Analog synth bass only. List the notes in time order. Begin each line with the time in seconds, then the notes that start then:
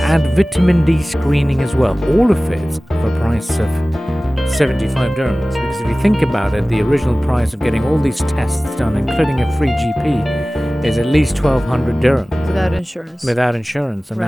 Already playing: D2
0.55 D2
1.14 D2
1.73 D2
1.88 G1
2.32 D#2
2.90 D#2
3.49 D#2
4.08 D#2
4.24 C2
4.67 C2
5.26 C2
5.85 C2
6.43 C2
6.59 A#1
7.02 D2
7.61 D2
8.20 D2
8.79 D2
8.94 C2
9.37 D2
9.96 D2
10.55 D2
11.14 D2
11.30 G1
11.73 D#2
12.32 D#2